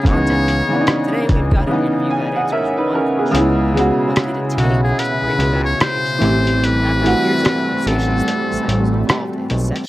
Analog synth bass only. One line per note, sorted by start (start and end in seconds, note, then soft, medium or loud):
0.05 0.62 C#2 loud
1.29 1.65 C#2 loud
3.34 3.91 C#2 medium
4.58 4.93 B1 medium
5.23 5.29 C#2 soft
5.38 5.75 C#2 medium
6.21 7.15 A1 loud
7.86 8.22 A1 loud
8.52 8.59 A1 soft
8.68 9.04 A1 medium
9.51 9.72 B1 medium